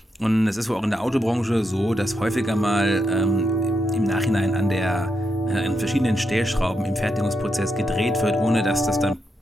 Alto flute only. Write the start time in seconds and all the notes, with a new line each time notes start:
0.66 E4
1.44 F#4
2.17 A4
2.25 G4
3.03 F#4
3.82 E4
4.62 D4
5.41 B3
6.99 F#4
7.77 E4
8.58 D4